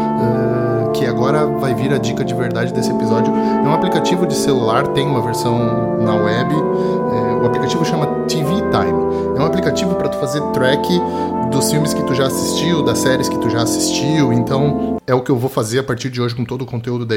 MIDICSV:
0, 0, Header, 1, 6, 480
1, 0, Start_track
1, 0, Tempo, 952381
1, 1365, Time_signature, 4, 2, 24, 8
1, 4250, Tempo, 970874
1, 6170, Tempo, 1018676
1, 6650, Tempo, 1151631
1, 7337, End_track
2, 0, Start_track
2, 0, Title_t, "Flugelhorn"
2, 0, Program_c, 0, 56
2, 0, Note_on_c, 0, 69, 72
2, 162, Note_on_c, 0, 67, 62
2, 170, Note_off_c, 0, 69, 0
2, 405, Note_on_c, 0, 65, 64
2, 413, Note_off_c, 0, 67, 0
2, 1121, Note_off_c, 0, 65, 0
2, 1363, Note_on_c, 0, 69, 80
2, 2086, Note_on_c, 0, 73, 65
2, 2094, Note_off_c, 0, 69, 0
2, 2324, Note_on_c, 0, 71, 64
2, 2332, Note_off_c, 0, 73, 0
2, 2566, Note_on_c, 0, 69, 70
2, 2574, Note_off_c, 0, 71, 0
2, 2810, Note_on_c, 0, 74, 70
2, 2818, Note_off_c, 0, 69, 0
2, 3050, Note_on_c, 0, 72, 71
2, 3058, Note_off_c, 0, 74, 0
2, 3295, Note_on_c, 0, 71, 78
2, 3303, Note_off_c, 0, 72, 0
2, 4016, Note_on_c, 0, 75, 68
2, 4024, Note_off_c, 0, 71, 0
2, 4249, Note_off_c, 0, 75, 0
2, 4252, Note_on_c, 0, 72, 67
2, 4488, Note_on_c, 0, 71, 58
2, 4495, Note_off_c, 0, 72, 0
2, 4729, Note_on_c, 0, 76, 66
2, 4737, Note_off_c, 0, 71, 0
2, 4966, Note_on_c, 0, 74, 64
2, 4973, Note_off_c, 0, 76, 0
2, 5215, Note_on_c, 0, 69, 64
2, 5222, Note_off_c, 0, 74, 0
2, 5926, Note_on_c, 0, 72, 57
2, 5934, Note_off_c, 0, 69, 0
2, 6168, Note_on_c, 0, 71, 54
2, 6175, Note_off_c, 0, 72, 0
2, 6803, Note_off_c, 0, 71, 0
2, 6874, Note_on_c, 0, 69, 57
2, 7124, Note_on_c, 0, 65, 53
2, 7130, Note_off_c, 0, 69, 0
2, 7337, Note_off_c, 0, 65, 0
2, 7337, End_track
3, 0, Start_track
3, 0, Title_t, "French horn section"
3, 0, Program_c, 1, 60
3, 0, Note_on_c, 1, 65, 49
3, 1283, Note_off_c, 1, 65, 0
3, 1369, Note_on_c, 1, 67, 58
3, 2307, Note_off_c, 1, 67, 0
3, 2325, Note_on_c, 1, 65, 50
3, 2802, Note_off_c, 1, 65, 0
3, 2812, Note_on_c, 1, 65, 51
3, 3283, Note_off_c, 1, 65, 0
3, 3293, Note_on_c, 1, 66, 48
3, 4234, Note_off_c, 1, 66, 0
3, 4259, Note_on_c, 1, 67, 47
3, 4719, Note_off_c, 1, 67, 0
3, 4725, Note_on_c, 1, 67, 44
3, 5126, Note_off_c, 1, 67, 0
3, 5210, Note_on_c, 1, 62, 43
3, 6153, Note_off_c, 1, 62, 0
3, 6176, Note_on_c, 1, 63, 45
3, 7118, Note_on_c, 1, 60, 37
3, 7123, Note_off_c, 1, 63, 0
3, 7337, Note_off_c, 1, 60, 0
3, 7337, End_track
4, 0, Start_track
4, 0, Title_t, "Euphonium"
4, 0, Program_c, 2, 58
4, 0, Note_on_c, 2, 57, 57
4, 1277, Note_off_c, 2, 57, 0
4, 1363, Note_on_c, 2, 57, 59
4, 2304, Note_off_c, 2, 57, 0
4, 2325, Note_on_c, 2, 57, 53
4, 2802, Note_off_c, 2, 57, 0
4, 2817, Note_on_c, 2, 57, 53
4, 3285, Note_off_c, 2, 57, 0
4, 3290, Note_on_c, 2, 57, 51
4, 4232, Note_off_c, 2, 57, 0
4, 4257, Note_on_c, 2, 55, 43
4, 4591, Note_off_c, 2, 55, 0
4, 4730, Note_on_c, 2, 55, 52
4, 5190, Note_off_c, 2, 55, 0
4, 5209, Note_on_c, 2, 57, 49
4, 6152, Note_off_c, 2, 57, 0
4, 6171, Note_on_c, 2, 57, 45
4, 7105, Note_off_c, 2, 57, 0
4, 7121, Note_on_c, 2, 57, 37
4, 7337, Note_off_c, 2, 57, 0
4, 7337, End_track
5, 0, Start_track
5, 0, Title_t, "Trombone"
5, 0, Program_c, 3, 57
5, 0, Note_on_c, 3, 57, 57
5, 886, Note_off_c, 3, 57, 0
5, 889, Note_on_c, 3, 55, 55
5, 1122, Note_on_c, 3, 53, 49
5, 1129, Note_off_c, 3, 55, 0
5, 1365, Note_on_c, 3, 57, 60
5, 1372, Note_off_c, 3, 53, 0
5, 1848, Note_off_c, 3, 57, 0
5, 1853, Note_on_c, 3, 61, 56
5, 2088, Note_on_c, 3, 57, 50
5, 2095, Note_off_c, 3, 61, 0
5, 2325, Note_on_c, 3, 55, 54
5, 2332, Note_off_c, 3, 57, 0
5, 2677, Note_off_c, 3, 55, 0
5, 2814, Note_on_c, 3, 53, 58
5, 3293, Note_on_c, 3, 54, 53
5, 3300, Note_off_c, 3, 53, 0
5, 3534, Note_on_c, 3, 59, 57
5, 3542, Note_off_c, 3, 54, 0
5, 4251, Note_on_c, 3, 55, 57
5, 4259, Note_off_c, 3, 59, 0
5, 5205, Note_off_c, 3, 55, 0
5, 5208, Note_on_c, 3, 57, 54
5, 5447, Note_on_c, 3, 59, 46
5, 5454, Note_off_c, 3, 57, 0
5, 5682, Note_on_c, 3, 57, 43
5, 5690, Note_off_c, 3, 59, 0
5, 6032, Note_off_c, 3, 57, 0
5, 6168, Note_on_c, 3, 55, 44
5, 6631, Note_off_c, 3, 55, 0
5, 6651, Note_on_c, 3, 53, 41
5, 7120, Note_on_c, 3, 57, 44
5, 7127, Note_off_c, 3, 53, 0
5, 7337, Note_off_c, 3, 57, 0
5, 7337, End_track
6, 0, Start_track
6, 0, Title_t, "Tuba"
6, 0, Program_c, 4, 58
6, 0, Note_on_c, 4, 38, 52
6, 1281, Note_off_c, 4, 38, 0
6, 1367, Note_on_c, 4, 37, 53
6, 2306, Note_off_c, 4, 37, 0
6, 2325, Note_on_c, 4, 38, 54
6, 3273, Note_off_c, 4, 38, 0
6, 3295, Note_on_c, 4, 39, 54
6, 4254, Note_on_c, 4, 40, 51
6, 4261, Note_off_c, 4, 39, 0
6, 5075, Note_off_c, 4, 40, 0
6, 5209, Note_on_c, 4, 41, 46
6, 7105, Note_off_c, 4, 41, 0
6, 7123, Note_on_c, 4, 40, 38
6, 7337, Note_off_c, 4, 40, 0
6, 7337, End_track
0, 0, End_of_file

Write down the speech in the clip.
uh, que agora vai vir a dica de verdade desse episódio. É um aplicativo de celular, tem uma versão na web. É, o aplicativo chama TV Time. É um aplicativo para tu fazer track dos filmes que tu já assistiu, das séries que tu já assistiu. Então é o que eu vou fazer a partir de hoje com todo o conteúdo da